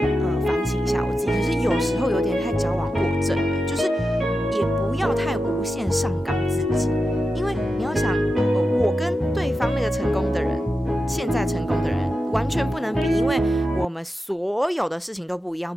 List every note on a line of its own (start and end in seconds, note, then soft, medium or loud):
0.01 0.52 C#2 medium
0.01 0.44 C#3 medium
0.01 1.17 B3 medium
0.01 0.44 B3 medium
0.01 1.18 D#4 medium
0.01 1.18 E4 medium
0.01 0.44 E4 medium
0.01 0.46 F#4 medium
0.01 1.19 G#4 medium
0.01 0.42 G#4 medium
0.43 0.85 B3 soft
0.43 0.87 E4 soft
0.43 0.86 G#4 soft
0.43 1.27 G#4 medium
0.65 1.15 B1 medium
0.85 1.27 C#3 medium
0.85 1.28 B3 medium
0.85 1.28 E4 medium
0.85 1.26 G#4 medium
1.26 2.49 A#1 medium
1.26 1.66 B3 medium
1.26 1.66 D#4 medium
1.26 1.66 E4 medium
1.26 1.70 E4 soft
1.26 1.69 G#4 medium
1.26 1.67 G#4 medium
1.26 1.70 A#4 medium
1.31 1.69 B3 soft
1.68 2.11 C#3 medium
1.68 2.94 B3 medium
1.68 2.12 B3 medium
1.68 2.94 D#4 medium
1.68 2.94 E4 medium
1.68 2.12 E4 medium
1.68 2.10 G#4 medium
1.68 2.95 B4 medium
1.68 2.32 B4 loud
2.11 2.52 B3 soft
2.11 2.53 E4 medium
2.11 2.53 G#4 soft
2.32 2.95 C#5 medium
2.52 2.86 G#1 medium
2.52 2.94 C#3 medium
2.52 2.95 B3 medium
2.52 2.95 E4 medium
2.52 2.94 G#4 medium
2.93 3.78 F#1 medium
2.93 4.48 A#3 medium
2.93 4.49 C#4 medium
2.93 4.49 E4 medium
2.93 3.37 E4 medium
2.93 4.50 G#4 medium
2.93 3.36 A#4 medium
2.93 3.35 A#4 medium
2.98 3.36 C#4 soft
3.36 3.78 F#3 medium
3.36 3.78 C#4 medium
3.36 3.79 E4 medium
3.36 3.75 A#4 medium
3.36 3.76 A#4 medium
3.78 4.20 C#4 soft
3.78 4.21 E4 soft
3.78 4.20 A#4 medium
3.78 4.20 D#5 loud
3.99 4.49 A#1 medium
4.20 4.61 F#3 medium
4.20 4.62 C#4 medium
4.20 4.62 E4 medium
4.20 4.60 A#4 medium
4.20 6.25 C#5 loud
4.60 5.83 G#1 medium
4.60 5.00 A#3 medium
4.60 5.00 C#4 medium
4.60 5.00 E4 medium
4.60 5.03 E4 medium
4.60 5.03 A#4 medium
4.60 5.01 A#4 medium
4.65 5.03 C#4 soft
5.02 5.45 F#3 medium
5.02 6.57 A#3 medium
5.02 6.58 C#4 medium
5.02 5.45 C#4 medium
5.02 6.58 E4 medium
5.02 5.45 E4 medium
5.02 6.58 G#4 medium
5.02 5.43 A#4 medium
5.45 5.87 C#4 soft
5.45 5.87 E4 medium
5.45 5.87 A#4 medium
5.87 6.20 F#1 medium
5.87 6.28 F#3 medium
5.87 6.29 C#4 medium
5.87 6.28 E4 medium
5.87 6.26 A#4 medium
6.27 6.62 F#1 medium
6.27 6.71 C#4 soft
6.27 6.71 E4 soft
6.27 7.95 F#4 medium
6.27 6.70 A#4 medium
6.69 7.33 G#1 medium
6.69 7.12 G#2 medium
6.69 7.12 F#3 medium
6.69 7.85 B3 medium
6.69 7.13 B3 medium
6.69 7.86 D#4 medium
6.69 7.11 D#4 medium
6.69 7.86 F#4 medium
6.69 7.87 A#4 medium
7.12 7.53 F#3 soft
7.12 7.55 B3 soft
7.12 7.54 D#4 medium
7.33 7.83 A#1 medium
7.53 7.95 G#2 medium
7.53 7.96 F#3 medium
7.53 7.95 B3 medium
7.53 7.94 D#4 medium
7.94 8.29 G#1 loud
7.94 8.33 B3 medium
7.94 8.37 B3 soft
7.94 8.34 D#4 medium
7.94 8.37 D#4 medium
7.94 8.34 F#4 medium
7.94 8.34 G#4 medium
7.94 8.34 A#4 medium
7.98 8.36 F#3 soft
8.35 8.78 G#2 medium
8.35 8.71 G#2 medium
8.35 8.79 F#3 medium
8.35 9.90 B3 medium
8.35 8.79 B3 medium
8.35 9.91 D#4 medium
8.35 8.77 D#4 medium
8.35 9.91 F#4 medium
8.35 9.58 B4 medium
8.35 9.92 A#5 medium
8.78 9.13 F#2 medium
8.78 9.19 F#3 soft
8.78 9.20 B3 soft
8.78 9.20 D#4 medium
9.19 9.54 D#2 medium
9.19 9.61 G#2 medium
9.19 9.62 F#3 medium
9.19 9.62 B3 medium
9.19 9.60 D#4 medium
9.61 9.95 B1 medium
9.61 10.05 F#3 soft
9.61 10.02 B3 soft
9.61 10.04 D#4 medium
9.61 12.50 C#5 medium
10.02 10.54 C#2 medium
10.02 10.45 C#3 medium
10.02 11.19 B3 medium
10.02 10.45 B3 medium
10.02 11.19 D#4 medium
10.02 11.19 E4 medium
10.02 10.45 E4 medium
10.02 11.20 G#4 medium
10.02 10.43 G#4 medium
10.44 10.85 B3 soft
10.44 10.87 E4 medium
10.44 10.86 G#4 soft
10.66 11.16 B1 medium
10.85 11.28 C#3 medium
10.85 11.29 B3 medium
10.85 11.28 E4 medium
10.85 11.27 G#4 medium
11.27 11.62 A#1 medium
11.27 11.67 B3 medium
11.27 11.69 B3 soft
11.27 11.67 D#4 medium
11.27 11.67 E4 medium
11.27 11.70 E4 medium
11.27 11.70 G#4 medium
11.27 11.68 G#4 medium
11.69 11.87 G#1 medium
11.69 12.12 C#3 medium
11.69 13.24 B3 medium
11.69 12.12 B3 medium
11.69 13.24 D#4 medium
11.69 13.25 E4 medium
11.69 12.11 E4 medium
11.69 12.09 G#4 medium
11.69 13.25 B4 medium
11.91 12.08 F#1 medium
12.11 12.52 B3 soft
12.11 12.53 E4 soft
12.11 12.53 G#4 medium
12.33 12.50 G#1 medium
12.52 12.71 B1 medium
12.52 12.95 C#3 medium
12.52 12.95 B3 medium
12.52 12.95 E4 medium
12.52 12.93 G#4 medium
12.94 13.29 B1 medium
12.94 13.37 B3 soft
12.94 13.37 E4 medium
12.94 13.85 E4 medium
12.94 13.37 G#4 medium
13.36 13.85 C#2 loud
13.36 13.79 C#3 medium
13.36 13.79 G#3 medium
13.36 13.85 B3 medium
13.36 13.79 B3 medium
13.36 13.85 E4 medium
13.36 13.77 E4 medium
13.36 13.85 G#4 medium
13.36 13.85 C#5 medium
13.36 13.85 D#5 medium
13.36 13.85 G#5 medium
13.36 13.85 B5 medium
13.79 13.85 G#3 soft
13.79 13.85 B3 soft
13.79 13.85 E4 medium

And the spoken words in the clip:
呃反省一下我自己？可是有时候有点太矫枉过正了，就是也不要太无限上纲自己，因为你要想，呃，我跟对方那个成功的人。现在成功的人完全不能比，因为我们所有的事情都不一样。